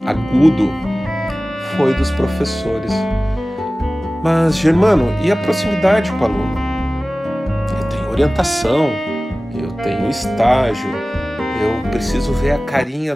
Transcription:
Already playing: G3 C4 F4
0.12 A#1 A#2 C4
0.34 G3 C4 F4
0.82 A#1 G3 C4 D4 D#4
1.04 A1 A2 E4
1.27 A1 D4
1.72 F#3 C4 E4
1.96 D2 D3
2.19 F#3 C4 E4
2.45 A3
2.66 D2
2.87 G1 G3 A3 B3 F#4 A4
3.10 G1
3.36 B3
3.57 B3 F#4 A4
3.80 D2 D3 B3
4.02 B3 F#4 A4
4.47 F#1 F#3 C4 D4
4.71 G#1 G#2 E4
4.96 G#1 D#4
5.41 F#3 A3 C4
5.63 D#2 D#3
5.87 F#3 A3 C4
6.10 C4
6.32 G#1 F3 A#3 D#4
6.55 C#2 C#3 C4
6.78 C#2
7.02 C#4
7.24 F3 A#3 D#4
7.46 G#1 G#2 C#4
7.70 F3 A#3 D#4
8.15 C#2 A#3 C#4 D#4 G4
8.39 D#2 D#3 F4
8.62 D#2 D#4
9.06 A#3 C#4 G4
9.29 A#1 A#2
9.54 A#3 C#4 G4
9.78 A#3
9.99 D#2 C4 G4 A#4
10.22 G#1 G#3 A#3
10.45 G#1
10.71 C4
10.91 C4 D4 G4 A#4
11.14 D#2 D#3
11.38 C4 G4 A#4
11.83 F1 G#3 A#3 D4 F#4
12.05 E1 E3 B3
12.29 E1
12.74 F3 B3 D4

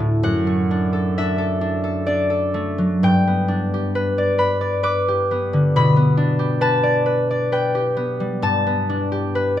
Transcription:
Already playing: D2 A3 D4 F#4 A4 D5 F#5 A5
0.00 A2
0.23 F#2 F#5
0.47 A3
0.71 D4
0.93 A4
1.18 D4 E5
1.38 A4
1.61 D4
1.84 A4
2.06 D4 D5
2.30 A4
2.54 A3
2.78 F#3
3.03 G2 G5
3.27 B3
3.48 D4
3.74 G4
3.95 B4
4.18 D5
4.38 B4 B5
4.61 D5
4.83 B4 D6
5.08 G4
5.31 B3
5.53 D3
5.76 B2 B5
5.96 B3
6.17 D4
6.39 G4
6.61 B4 A5
6.83 D5
7.06 B4
7.31 D5
7.52 B4 G5
7.75 G4
7.97 B3
8.20 G3
8.42 G2 A5
8.67 B3
8.89 D4
9.12 G4
9.35 B4

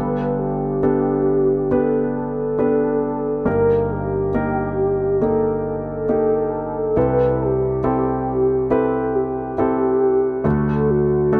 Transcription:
Already playing: G1 G2 B3 D4 G4 A4 B4
0.39 G4
0.83 B3 D4 G4 A4
1.71 B3 D4 G4 A4 B4
2.16 A4
2.59 B3 D4 G4 B4
3.45 G1 G2 A#3 D#4 G4 A#4
3.91 G4
4.34 A#3 D#4 G4 A#4
5.21 A#3 D#4 G4 A4
5.68 A4
6.09 A#3 D#4 G4
6.96 C2 C3 C4 E4 G4 A4 B4
7.42 G4
7.84 C4 E4 G4 A4
8.70 C4 E4 G4 A4 B4
9.15 G4
9.58 C4 E4 G4 A4
10.44 D2 D3 A3 D4 F#4 A4
10.91 F#4
11.32 A3 D4 F#4 A4

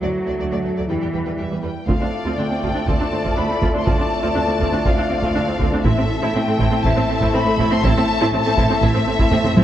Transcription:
Already playing: D3 F#3 A3 F#4
0.01 D2 A3 D5
0.26 D2 A3 D5
0.39 D2 A3 D5
0.51 D2 A3 D5
0.63 D2 A3 A4
0.77 D2 A3 D5
0.88 E2 B2 E3 G3 E4 B4 G5
1.01 E2 G3 G4 E5
1.13 E2 G3 B4 G5
1.26 E2 G3 B4 G5
1.38 E2 G3 G4 E5
1.50 E2 G3 B4
1.63 E2 G3 B4 G5
1.88 D2 A2 A3 C4 F4 A4 D5 F5, taiko
2.00 D2 C4 D4
2.25 D2 C4 F4
2.37 D2 C4 D4 G5
2.50 D2 C4
2.63 D2 C4 F4, taiko
2.74 D2 C4 D4
2.87 D2 C4 F4 A5, taiko
3.00 D2 C4 D4
3.12 D2 C4
3.24 D2 C4 F4, taiko
3.36 D2 C4 D4 B5
3.49 D2 C4
3.61 D2 C4 F4, taiko
3.74 D2 C4 D4 C6
3.86 D2 C4 F4 A5, taiko
3.98 D2 C4 D4
4.22 D2 C4 F4
4.35 D2 C4 D4
4.48 D2 C4
4.60 D2 C4 F4, taiko
4.72 D2 C4 D4
4.84 D2 C4 F4 F5, taiko
4.98 D2 C4 D4
5.10 D2 C4
5.22 D2 C4 F4, taiko
5.34 D2 C4 D4
5.48 D2 C4
5.59 D2 C4 F4, taiko
5.72 D2 C4 D4
5.84 A1 A2 A3 C4 E4 A4 E5, taiko
5.98 A2 C4
6.22 A2 C4 E4
6.34 A1 A2 C4 G5
6.47 A2 A3 C4
6.58 A1 A2 C4 E4, taiko
6.71 A2 C4
6.83 A1 A2 C4 E4 A5, taiko
6.96 A2 C4
7.08 A1 A2 A3 C4
7.21 A2 C4 E4, taiko
7.33 A1 A2 C4 B5
7.46 A2 A3 C4
7.58 A1 A2 C4 E4, taiko
7.71 A2 C4 C6
7.82 A1 A2 C4 E4 A5, taiko
7.96 A2 C4
8.21 A2 C4 E4
8.32 A1 A2 C4
8.46 A2 A3 C4
8.57 A1 A2 C4 E4, taiko
8.70 A2 C4
8.82 A1 A2 C4 E4 E5, taiko
8.94 A2 C4
9.06 A1 A2 A3 C4
9.19 A2 C4 E4, taiko
9.31 A1 A2 C4, taiko low-mid
9.44 A2 A3 C4, taiko low-mid
9.56 A1 A2 C4 E4, taiko high

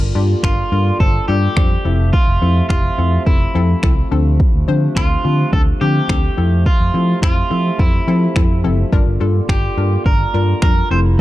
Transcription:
Already playing: D3 G3 A#3 F4
0.01 G1
0.15 G2 G3 D4 F4 G4
0.43 G1 G3 D4 F4 A#4, finger snap, kick
0.72 G2 G3 D4 F4 A#4
1.00 G1 G3 D4 F4 A4 C5, kick
1.28 G2 G3 D4 F4 G4 A4
1.56 F2 G3 D4 F4 C5, finger snap, kick
1.85 F1 C3 F3 A3 C4 E4 A4 E5
2.13 F4, kick
2.28 F1
2.42 F2 F3 C4 E4 A4
2.69 F1 F3 C4 E4 F4 G4, finger snap, kick
2.98 F2 F3 C4 E4 A4
3.26 F1 F3 C4 E4 A4, kick
3.55 F2 F3 C4 E4 A4
3.83 C2 F3 C4 E4 A4, finger snap, kick
4.11 D2 C3 F3 C4 D4 A4
4.40 kick
4.54 D2
4.68 D3 F3 C4 D4 C5
4.96 D2 F3 C4 D4 F4 A4, finger snap, kick
5.24 D3 F3 C4 D4 F4
5.53 D2 F3 C4 D4 A4, kick
5.81 D3 F3 C4 D4 G4
6.09 D2 F3 C4 D4 A4, finger snap, kick
6.37 F2 C3 F3 C4 E4 A4 E5
6.66 F4, kick
6.80 F2
6.94 F3 C4 E4 A4
7.22 F2 F3 C4 E4 F4 C5, finger snap, kick
7.50 F3 C4 E4 A4
7.79 F2 F3 C4 E4 A4, kick
8.08 F3 C4 E4 A4
8.36 F2 F3 C4 E4 A4, finger snap, kick
8.64 F#1 F3 C4 E4 A4
8.92 G1 D3 G3 A#3 D4 F4 A#4, kick
9.07 G1
9.20 G2 G3 D4 F4 A4
9.49 G1 G3 D4 F4 G4, finger snap, kick
9.77 G2 G3 D4 F4 A#4
10.06 G1 G3 D4 F4 A#4, kick
10.34 G2 G3 D4 F4 A#4
10.62 F2 G3 D4 F4 A#4, finger snap, kick
10.91 F1 C3 F3 A3 C4 E4 A4 C5

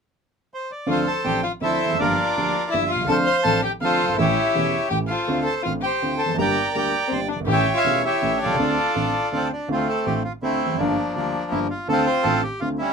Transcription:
0.54 C5
0.71 D5
0.87 D2 D3 F3 C4 D4 F4 A4 F5
0.91 A4 C5
1.04 A4 A5
1.24 A1 A2 F3 C4 D4 G4 A4 G5
1.43 F4 F5
1.61 D2 D3 F3 C4 D4 E4 A4 C5 E5
1.86 E2
1.91 F2
1.95 F#2 D4
1.99 G1 G2 F3 A#3 D4 F4 G4 A#4 D5
2.37 D2 D3 F3 A#3 D4 G4
2.69 G2 E4 G4 E5
2.73 G1 F3 A#3 D4
2.88 F4 F5
2.96 B1
3.01 C2 C#2
3.07 D2 D3 F3 C4 D4 A4 C5 A5
3.12 F5
3.25 C5 C6
3.43 A1 A2 F3 C4 D4 A4 A5
3.62 G4 G5
3.81 D2 D3 F3 C4 D4 F4 A4 C5 F5
4.03 F#1
4.09 G1
4.14 G#1 E4 E5
4.18 A1 A2 E3 A3 C#4 G4 C#5
4.55 E1 E2 E3 A3 C#4 G4
4.89 A1 A2 E3 A3 C#4 G4 G5
5.07 F4 A4 F5
5.11 C5
5.28 D2 D3 A3 C4 F4
5.43 A4 A5
5.62 A1 A2 D3 A3 C4 F4 F5
5.81 G4 G5
5.86 C5
6.02 D2 D3 A3 C4 F4
6.17 A4 A5
6.26 E2 F2
6.34 F#2 G2 D3 A#3 G4 A#4
6.38 G1 G3 D5 G5 A#5
6.73 D2 D3 G3 A#3 G4 A#4 A#5
6.77 D5 G5
7.08 G3 C4
7.12 G1 G2 D3 A#3 G4 C5
7.28 D4 D5
7.36 F#1
7.40 G1
7.44 G#1 A1 A2 E3 A3 C#4 G4
7.50 C#5 E5 G5
7.74 F4 F5
7.79 C#5
7.85 E1 E2 E3 A3 C#4 G4
8.04 E4 G4 C#5 E5
8.22 A1 A2 E3 A3 C#4 G4
8.38 D4
8.43 B1 F4 A4 D5
8.49 C2
8.55 C#2 D3 A3 C4
8.59 D2 F4
8.95 A1 A2 D3 A3 C4 F4
9.32 D2 D3 A3 C4 F4
9.36 C4
9.52 D4
9.68 D2 D3 A3 C4 F4
9.73 A3 C4
9.89 A4
10.06 A1 A2 D3 A3 C4 F4 G4
10.24 F4
10.42 D2 D3 A3 C4 E4 F4
10.66 E2
10.71 F2
10.76 F#2 F3 A#3 D4
10.80 G1 G2 D3 G3 A#3 F4
11.14 D2 D3 F3 G3 A#3 D4 F4
11.51 G1 G2 D3 G3 A#3 E4 F4
11.70 F4
11.88 D2 D3 A3 C4 F4 A4
12.06 C5
12.23 A1 A2 D3 A3 C4 F4 A4
12.43 G4
12.60 D2 D3 A3 C4 F4
12.78 G3 C#4 E4

